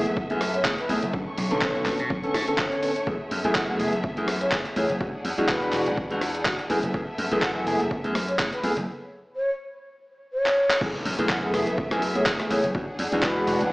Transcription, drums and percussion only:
0.06 closed hi-hat
0.17 kick
0.30 closed hi-hat
0.41 cross-stick, open hi-hat
0.54 closed hi-hat
0.65 kick, clap
0.78 closed hi-hat
0.89 open hi-hat
1.03 closed hi-hat
1.13 kick
1.38 open hi-hat
1.51 closed hi-hat
1.62 kick, clap
1.75 closed hi-hat
1.86 kick, clap, open hi-hat
1.99 closed hi-hat
2.10 kick
2.24 closed hi-hat
2.34 cross-stick, open hi-hat
2.48 closed hi-hat
2.58 kick, clap
2.72 closed hi-hat
2.83 open hi-hat
2.96 closed hi-hat
3.07 kick
3.31 open hi-hat
3.44 closed hi-hat
3.55 kick, clap
3.79 open hi-hat
3.93 closed hi-hat
4.04 kick
4.17 closed hi-hat
4.28 cross-stick, open hi-hat
4.41 closed hi-hat
4.52 kick, clap
4.65 closed hi-hat
4.76 open hi-hat
4.90 closed hi-hat
5.01 kick
5.25 open hi-hat
5.38 closed hi-hat
5.49 kick, clap
5.62 closed hi-hat
5.73 clap, open hi-hat
5.86 closed hi-hat
5.97 kick
6.10 closed hi-hat
6.21 cross-stick, open hi-hat
6.35 closed hi-hat
6.45 kick, clap
6.59 closed hi-hat
6.70 open hi-hat
6.83 closed hi-hat
6.94 kick
7.18 open hi-hat
7.32 closed hi-hat
7.42 kick, clap
7.67 open hi-hat
7.80 closed hi-hat
7.91 kick
8.04 closed hi-hat
8.15 cross-stick, open hi-hat
8.29 closed hi-hat
8.39 kick, clap
8.53 closed hi-hat
8.63 open hi-hat
8.77 closed hi-hat
10.46 clap
10.70 clap
10.81 kick, crash
11.05 open hi-hat
11.19 closed hi-hat
11.29 kick, clap
11.54 cross-stick, open hi-hat
11.67 closed hi-hat
11.78 kick
11.91 cross-stick, closed hi-hat
12.02 open hi-hat
12.15 closed hi-hat
12.26 kick, clap
12.40 cross-stick, closed hi-hat
12.51 open hi-hat
12.64 closed hi-hat
12.75 kick
12.99 open hi-hat
13.12 closed hi-hat
13.23 kick, clap
13.47 open hi-hat
13.61 closed hi-hat

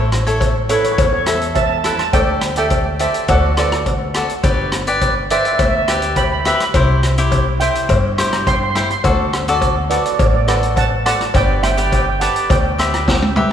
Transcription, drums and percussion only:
0.12 cross-stick, closed hi-hat
0.27 closed hi-hat
0.40 kick, closed hi-hat, cowbell
0.69 closed hi-hat
0.84 closed hi-hat
0.98 kick, closed hi-hat, cowbell
1.26 cross-stick, closed hi-hat
1.41 closed hi-hat
1.55 kick, closed hi-hat, cowbell
1.84 cross-stick, closed hi-hat
1.99 cross-stick, closed hi-hat
2.13 kick, closed hi-hat, cowbell
2.41 cross-stick, closed hi-hat
2.56 closed hi-hat
2.70 kick, closed hi-hat, cowbell
2.99 closed hi-hat
3.14 closed hi-hat
3.28 kick, closed hi-hat, cowbell
3.57 cross-stick, closed hi-hat
3.72 cross-stick, closed hi-hat
3.86 kick, closed hi-hat, cowbell
4.14 cross-stick, closed hi-hat
4.29 closed hi-hat
4.44 kick, closed hi-hat, cowbell
4.72 cross-stick, closed hi-hat
4.87 closed hi-hat
5.01 kick, closed hi-hat, cowbell
5.30 closed hi-hat
5.45 closed hi-hat
5.59 kick, closed hi-hat, cowbell
5.88 cross-stick, closed hi-hat
6.02 closed hi-hat
6.16 kick, closed hi-hat, cowbell
6.45 cross-stick, closed hi-hat
6.60 cross-stick, closed hi-hat
6.74 kick, closed hi-hat, cowbell
7.03 cross-stick, closed hi-hat
7.18 closed hi-hat
7.32 kick, closed hi-hat, cowbell
7.60 closed hi-hat
7.75 closed hi-hat
7.89 kick, closed hi-hat, cowbell
8.18 cross-stick, closed hi-hat
8.33 cross-stick, closed hi-hat
8.47 kick, closed hi-hat, cowbell
8.75 cross-stick, closed hi-hat
8.90 closed hi-hat
9.04 kick, closed hi-hat, cowbell
9.33 cross-stick, closed hi-hat
9.48 closed hi-hat
9.61 kick, closed hi-hat, cowbell
9.90 closed hi-hat
10.06 closed hi-hat
10.19 kick, closed hi-hat, cowbell
10.48 cross-stick, closed hi-hat
10.63 closed hi-hat
10.76 kick, closed hi-hat, cowbell
11.06 cross-stick, closed hi-hat
11.21 cross-stick, closed hi-hat
11.34 kick, closed hi-hat, cowbell
11.63 cross-stick, closed hi-hat
11.78 closed hi-hat
11.92 kick, closed hi-hat, cowbell
12.21 closed hi-hat
12.36 closed hi-hat
12.50 kick, closed hi-hat, cowbell
12.79 cross-stick, closed hi-hat
12.94 cross-stick, closed hi-hat
13.08 kick, snare, cowbell
13.22 high tom
13.36 mid tom

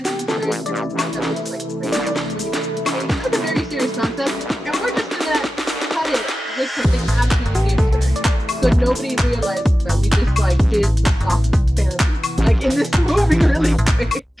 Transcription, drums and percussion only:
0.05 snare, open hi-hat, shaker
0.19 closed hi-hat, shaker
0.28 snare, shaker
0.43 closed hi-hat, shaker
0.52 open hi-hat, shaker
0.66 closed hi-hat, shaker
0.76 shaker
0.90 shaker
0.99 snare, open hi-hat, high woodblock, shaker
1.13 closed hi-hat, shaker
1.22 snare, shaker
1.36 closed hi-hat, shaker
1.46 open hi-hat, shaker
1.60 closed hi-hat, shaker
1.69 shaker
1.83 open hi-hat, shaker
1.93 snare, open hi-hat, shaker
2.07 closed hi-hat, shaker
2.16 snare, shaker
2.30 closed hi-hat, shaker
2.39 open hi-hat, shaker
2.53 snare, closed hi-hat, shaker
2.63 shaker
2.77 closed hi-hat, shaker
2.86 snare, open hi-hat, high woodblock, shaker
3.00 closed hi-hat, shaker
3.09 kick, snare, shaker
3.24 closed hi-hat, shaker
3.33 snare, open hi-hat, shaker
3.47 closed hi-hat, shaker
3.56 kick, snare, shaker
3.70 closed hi-hat, shaker
3.80 snare, open hi-hat, shaker
3.94 closed hi-hat, shaker
4.03 kick, snare, shaker
4.17 closed hi-hat, shaker
4.27 snare, open hi-hat, shaker
4.41 closed hi-hat, shaker
4.50 kick, snare, shaker
4.65 shaker
4.74 snare, open hi-hat, high woodblock, shaker
4.88 closed hi-hat, shaker
4.97 kick, snare, shaker
5.11 snare, closed hi-hat, shaker
5.21 snare, open hi-hat, shaker
5.35 snare, closed hi-hat, shaker
5.44 kick, snare, shaker
5.58 snare, open hi-hat, shaker
5.67 snare, open hi-hat, shaker
5.82 snare, closed hi-hat, shaker
5.91 kick, snare, shaker
6.05 snare, closed hi-hat, shaker
6.14 snare, open hi-hat, shaker
6.28 snare, closed hi-hat, shaker
6.84 kick, closed hi-hat, crash, shaker
6.99 closed hi-hat, shaker
7.07 closed hi-hat, open hi-hat, shaker
7.22 closed hi-hat, shaker
7.31 kick, snare, clap, closed hi-hat, shaker
7.46 closed hi-hat, shaker
7.55 closed hi-hat, open hi-hat, shaker
7.69 closed hi-hat, shaker
7.78 kick, closed hi-hat, shaker
7.92 closed hi-hat, shaker
8.01 closed hi-hat, open hi-hat, shaker
8.16 closed hi-hat, shaker
8.25 kick, snare, clap, closed hi-hat, shaker
8.40 shaker
8.49 closed hi-hat, open hi-hat, high woodblock, shaker
8.63 closed hi-hat, shaker
8.72 kick, closed hi-hat, shaker
8.86 closed hi-hat, shaker
8.95 closed hi-hat, open hi-hat, shaker
9.10 closed hi-hat, shaker
9.19 kick, snare, clap, closed hi-hat, shaker
9.33 closed hi-hat, shaker
9.42 closed hi-hat, open hi-hat, shaker
9.57 closed hi-hat, shaker
9.66 kick, closed hi-hat, shaker
9.80 closed hi-hat, shaker
9.89 closed hi-hat, open hi-hat, shaker
10.03 closed hi-hat, shaker
10.12 kick, snare, clap, closed hi-hat, shaker
10.27 shaker
10.36 closed hi-hat, open hi-hat, high woodblock, shaker
10.50 snare, closed hi-hat, shaker
10.59 kick, closed hi-hat, shaker
10.74 closed hi-hat, shaker
10.83 closed hi-hat, open hi-hat, shaker
10.97 closed hi-hat, shaker
11.06 kick, snare, clap, closed hi-hat, shaker
11.21 closed hi-hat, shaker
11.30 closed hi-hat, open hi-hat, shaker
11.44 closed hi-hat, shaker
11.53 kick, closed hi-hat, shaker
11.68 closed hi-hat, shaker
11.77 closed hi-hat, open hi-hat, shaker
11.91 closed hi-hat, shaker
12.00 kick, snare, clap, closed hi-hat, shaker
12.15 shaker
12.23 closed hi-hat, open hi-hat, high woodblock, shaker
12.38 closed hi-hat, shaker
12.46 kick, closed hi-hat, shaker
12.61 closed hi-hat, shaker
12.70 snare, closed hi-hat, open hi-hat, shaker
12.85 closed hi-hat, shaker
12.94 kick, clap, closed hi-hat, shaker
13.08 snare, closed hi-hat, shaker
13.17 open hi-hat, shaker
13.32 closed hi-hat, shaker
13.41 kick, snare, closed hi-hat, shaker
13.55 closed hi-hat, shaker
13.64 closed hi-hat, open hi-hat, shaker
13.79 closed hi-hat, shaker
13.87 kick, snare, clap, closed hi-hat, shaker
14.02 shaker
14.11 closed hi-hat, open hi-hat, high woodblock, shaker

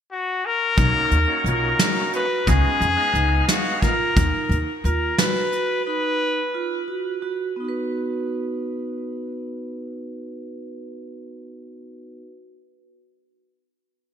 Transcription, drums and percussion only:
0.77 kick, closed hi-hat
1.11 closed hi-hat
1.46 closed hi-hat
1.79 snare, closed hi-hat
2.13 closed hi-hat
2.47 kick, closed hi-hat
2.81 closed hi-hat
3.15 closed hi-hat
3.48 snare, closed hi-hat
3.82 kick, closed hi-hat
4.16 kick, closed hi-hat
4.51 closed hi-hat
4.85 closed hi-hat
5.18 snare, closed hi-hat
5.52 closed hi-hat

